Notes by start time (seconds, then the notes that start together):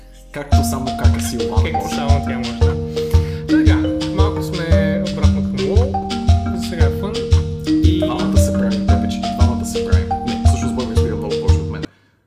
0.52 A#3 F5, shekere
0.87 F5, shekere
1.04 A#3, shekere
1.39 A#4, shekere
1.57 shekere
1.74 G5
1.92 A#3, shekere
2.09 F5, shekere
2.27 A#3
2.44 shekere
2.61 D#3 A#4, shekere
2.96 A#4, shekere
3.13 D#3, shekere
3.49 D#4, shekere
3.66 shekere
3.84 C5
4.01 D#3, shekere
4.19 A#4, shekere
4.36 D#3
4.54 shekere
4.71 G3 D5, shekere
5.06 shekere
5.23 G3, shekere
5.58 G4, shekere
5.76 shekere
5.94 G5
6.11 A#3, shekere
6.28 F5, shekere
6.46 A#3
6.63 shekere
6.80 D#3 A#4, shekere
7.15 A#4, shekere
7.32 D#3, shekere
7.66 D#4, shekere
7.84 shekere
8.02 D#5
8.19 G3, shekere
8.36 D5, shekere
8.54 G3
8.71 shekere
8.88 A#3 F5, shekere
9.23 F5, shekere
9.40 A#3, shekere
9.75 A#4, shekere
9.92 shekere
10.11 G5
10.28 A#3, shekere
10.45 F5, shekere
10.62 A#3
10.79 shekere
10.96 D#3 A#4, shekere
11.31 A#4, shekere
11.48 D#3, shekere